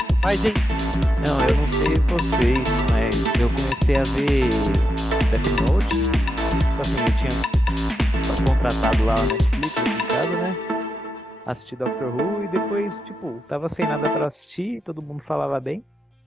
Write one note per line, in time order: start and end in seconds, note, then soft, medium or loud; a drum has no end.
0.00 0.66 A3 medium
0.00 0.66 E4 medium
0.00 0.66 A4 loud
0.09 kick loud
0.09 closed hi-hat medium
0.23 0.44 A1 loud
0.23 high woodblock medium
0.33 open hi-hat loud
0.46 snare soft
0.46 closed hi-hat medium
0.55 kick loud
0.55 snare loud
0.55 closed hi-hat medium
0.69 0.91 A1 loud
0.69 1.00 A3 medium
0.69 1.00 E4 medium
0.69 1.00 A4 medium
0.79 open hi-hat loud
0.93 1.14 A1 medium
0.93 closed hi-hat medium
1.02 1.25 A3 medium
1.02 1.25 E4 medium
1.02 1.25 A4 medium
1.02 kick loud
1.02 closed hi-hat medium
1.16 1.60 A1 loud
1.26 open hi-hat loud
1.39 1.51 A3 medium
1.39 1.51 E4 medium
1.39 1.51 A4 loud
1.39 closed hi-hat soft
1.49 kick loud
1.49 snare loud
1.49 closed hi-hat medium
1.62 1.84 G1 loud
1.72 1.81 G4 medium
1.72 open hi-hat loud
1.86 2.17 A1 loud
1.86 1.92 G4 medium
1.86 closed hi-hat soft
1.86 high woodblock medium
1.96 kick loud
1.96 closed hi-hat medium
2.08 snare soft
2.19 2.40 A1 loud
2.19 open hi-hat loud
2.19 high woodblock medium
2.32 2.63 A3 loud
2.32 2.63 E4 medium
2.32 2.63 A4 loud
2.32 closed hi-hat medium
2.42 2.64 A1 loud
2.42 kick loud
2.42 snare loud
2.42 closed hi-hat medium
2.55 high woodblock medium
2.65 2.87 G1 loud
2.65 2.80 A3 medium
2.65 2.80 E4 medium
2.65 2.80 A4 loud
2.65 open hi-hat loud
2.79 3.43 G4 medium
2.79 closed hi-hat soft
2.88 3.10 A1 medium
2.88 3.04 A3 medium
2.88 3.04 E4 medium
2.88 3.04 A4 loud
2.88 kick loud
2.88 closed hi-hat medium
3.12 3.23 A1 medium
3.12 closed hi-hat medium
3.12 open hi-hat loud
3.25 4.38 A3 medium
3.25 4.38 E4 medium
3.25 4.38 A4 loud
3.25 closed hi-hat soft
3.35 kick loud
3.35 snare loud
3.35 closed hi-hat medium
3.48 3.70 A1 loud
3.48 closed hi-hat soft
3.57 closed hi-hat medium
3.57 open hi-hat loud
3.72 closed hi-hat soft
3.72 high woodblock medium
3.82 kick loud
3.82 closed hi-hat medium
3.95 4.16 A1 loud
3.95 snare soft
3.95 high woodblock medium
4.05 closed hi-hat medium
4.05 open hi-hat loud
4.18 snare soft
4.18 closed hi-hat medium
4.28 kick loud
4.28 snare loud
4.28 closed hi-hat medium
4.41 4.63 A1 loud
4.41 4.72 A3 medium
4.41 4.72 E4 medium
4.41 4.72 A4 medium
4.51 closed hi-hat medium
4.51 open hi-hat loud
4.65 4.86 A1 medium
4.65 closed hi-hat medium
4.75 4.97 A3 medium
4.75 4.97 E4 medium
4.75 4.97 A4 medium
4.75 kick loud
4.75 closed hi-hat medium
4.88 5.32 A1 loud
4.97 closed hi-hat medium
4.97 open hi-hat loud
5.11 5.24 A3 medium
5.11 5.24 E4 medium
5.11 5.24 A4 loud
5.11 closed hi-hat medium
5.21 kick medium
5.21 snare loud
5.21 closed hi-hat medium
5.34 5.56 G1 medium
5.34 snare soft
5.44 5.53 G4 medium
5.44 snare soft
5.44 closed hi-hat medium
5.44 open hi-hat loud
5.58 5.89 A1 medium
5.58 5.64 G4 medium
5.58 snare soft
5.58 closed hi-hat medium
5.58 high woodblock medium
5.67 kick loud
5.67 closed hi-hat loud
5.67 closed hi-hat medium
5.80 snare soft
5.90 6.13 C2 loud
5.90 6.27 E4 loud
5.90 closed hi-hat medium
5.90 open hi-hat loud
5.90 high woodblock medium
6.04 closed hi-hat medium
6.14 6.49 A1 medium
6.14 kick loud
6.14 snare loud
6.14 closed hi-hat medium
6.27 high woodblock medium
6.37 6.53 A3 medium
6.37 6.53 E4 medium
6.37 6.53 A4 loud
6.37 open hi-hat loud
6.37 open hi-hat medium
6.51 6.59 A1 medium
6.51 closed hi-hat medium
6.61 6.82 A1 loud
6.61 6.76 A3 medium
6.61 6.76 E4 medium
6.61 6.76 A4 loud
6.61 kick loud
6.61 closed hi-hat medium
6.84 6.95 A1 loud
6.84 closed hi-hat medium
6.84 open hi-hat loud
6.97 8.10 A3 medium
6.97 8.10 E4 medium
6.97 8.10 A4 loud
6.97 closed hi-hat medium
7.07 kick loud
7.07 snare loud
7.07 closed hi-hat medium
7.20 7.42 A1 loud
7.20 closed hi-hat soft
7.30 closed hi-hat medium
7.30 open hi-hat loud
7.43 closed hi-hat soft
7.43 high woodblock medium
7.54 kick loud
7.54 closed hi-hat medium
7.67 7.88 A1 loud
7.67 snare soft
7.67 high woodblock medium
7.77 closed hi-hat medium
7.77 open hi-hat loud
7.90 snare soft
7.90 closed hi-hat medium
8.00 kick loud
8.00 snare loud
8.00 closed hi-hat medium
8.14 8.35 A1 loud
8.14 8.44 A3 medium
8.14 8.44 E4 medium
8.14 8.44 A4 medium
8.23 closed hi-hat medium
8.23 open hi-hat loud
8.37 8.58 A1 medium
8.37 closed hi-hat medium
8.47 8.69 A3 medium
8.47 8.69 E4 medium
8.47 8.69 A4 medium
8.47 kick loud
8.47 closed hi-hat medium
8.60 9.04 A1 loud
8.70 closed hi-hat medium
8.70 open hi-hat loud
8.83 8.96 A3 medium
8.83 8.96 E4 medium
8.83 8.96 A4 loud
8.83 closed hi-hat medium
8.93 kick loud
8.93 snare loud
8.93 closed hi-hat medium
9.06 9.28 G1 loud
9.06 snare medium
9.16 9.25 G4 medium
9.16 snare soft
9.16 closed hi-hat medium
9.16 open hi-hat loud
9.30 9.36 G4 medium
9.30 snare soft
9.30 closed hi-hat medium
9.30 high woodblock medium
9.40 kick loud
9.40 snare loud
9.40 closed hi-hat medium
9.53 snare soft
9.63 snare medium
9.63 closed hi-hat medium
9.63 open hi-hat loud
9.63 high woodblock medium
9.76 10.07 A3 loud
9.76 10.07 E4 medium
9.76 10.07 A4 loud
9.76 snare loud
9.76 closed hi-hat medium
9.86 snare loud
9.86 closed hi-hat medium
9.86 open hi-hat medium
10.00 closed hi-hat soft
10.00 high woodblock medium
10.09 10.25 A3 loud
10.09 10.25 E4 medium
10.09 10.25 A4 loud
10.09 open hi-hat loud
10.23 10.33 G4 medium
10.23 closed hi-hat medium
10.33 10.48 A3 medium
10.33 10.48 E4 medium
10.33 10.48 A4 loud
10.69 11.82 A3 medium
10.69 11.82 E4 medium
10.69 11.82 A4 loud
11.86 12.16 A3 medium
11.86 12.16 E4 medium
11.86 12.16 A4 medium
12.19 12.41 A3 medium
12.19 12.41 E4 medium
12.19 12.41 A4 medium
12.55 12.68 A3 medium
12.55 12.68 E4 medium
12.55 12.68 A4 medium
13.82 13.97 A3 medium
13.82 13.97 E4 medium
13.82 13.97 A4 medium
14.05 14.20 A3 medium
14.05 14.20 E4 medium
14.05 14.20 A4 loud